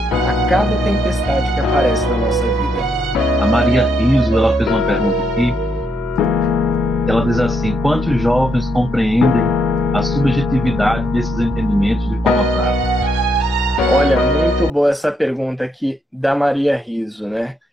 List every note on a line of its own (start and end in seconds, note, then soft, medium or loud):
0.00 0.13 G#3 medium
0.00 0.12 F#4 medium
0.00 0.13 A#4 medium
0.11 1.21 B1 loud
0.11 1.55 A#2 medium
0.11 1.21 B2 medium
0.11 1.56 D#4 medium
0.11 1.56 B4 medium
0.11 0.50 F#5 medium
0.52 1.26 D#5 medium
1.25 1.97 B1 loud
1.25 1.64 F#5 medium
1.63 3.07 A#2 medium
1.63 3.07 D#4 medium
1.63 3.08 F#4 medium
1.63 2.00 D#5 medium
2.01 2.73 B1 medium
2.01 2.78 B4 medium
2.77 3.16 F#1 medium
2.77 3.16 F#5 medium
3.15 4.63 C#2 loud
3.15 4.25 C#3 medium
3.15 4.59 B3 medium
3.15 4.59 E4 medium
3.15 4.60 C#5 medium
3.15 4.26 D#5 medium
4.32 4.68 C#5 medium
4.66 5.02 F#1 loud
4.66 6.11 F#3 medium
4.66 6.11 E4 medium
4.66 6.11 A#4 medium
4.66 5.78 A#4 medium
5.05 5.40 E1 medium
5.43 5.78 G#1 medium
5.81 6.16 E1 medium
6.18 7.29 F#1 loud
6.18 6.69 E3 medium
6.18 6.69 G#3 soft
6.18 6.70 A#3 medium
7.33 8.05 F#1 medium
8.09 8.81 F#1 loud
8.85 9.20 E1 medium
9.21 10.32 F#1 loud
9.21 9.72 E3 medium
9.21 9.73 G#3 soft
9.21 9.73 A#3 medium
10.36 10.72 F#1 medium
10.74 11.46 F#1 loud
11.50 11.86 G#1 loud
11.88 12.24 A#1 medium
12.26 12.79 B1 loud
12.26 13.36 B2 medium
12.26 13.70 B3 medium
12.26 13.71 F#4 medium
12.26 13.71 A#4 medium
12.26 13.71 D#5 medium
12.26 12.63 D#5 medium
12.66 13.03 F#5 medium
12.83 13.01 B1 loud
13.02 13.74 B1 loud
13.02 13.41 G#5 loud
13.42 13.79 A#5 loud
13.78 14.70 B1 loud
13.78 14.14 B3 medium
13.78 14.14 F#4 medium
13.78 14.15 A#4 medium
13.78 14.15 C#5 medium
13.78 14.14 F#5 loud
14.16 14.70 B3 medium
14.16 14.70 F#4 medium
14.16 14.70 A#4 medium
14.16 14.70 D#5 medium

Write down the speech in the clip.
a cada tempestade que aparece na nossa vida. A Maria Riso ela fez uma pergunta aqui ela diz assim: quantos jovens compreendem a subjetividade desses entendimentos de forma prática? Olha, muito boa essa pergunta aqui da Maria Riso, né?